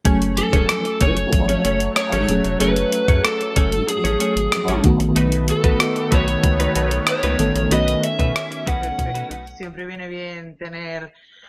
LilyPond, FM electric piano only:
\new Staff \with { instrumentName = "FM electric piano" } { \time 4/4 \key fis \dorian \tempo 4 = 94 <fis a cis' gis''>4. r2 <fis a cis' gis'>8 | <fis a cis' gis'>4. r2 <dis a b fis'>8~ | <dis a b fis'>4 r2 r8 <dis a b a'>8 | <dis a b fis'>4. r2 <dis a b fis'>8 | }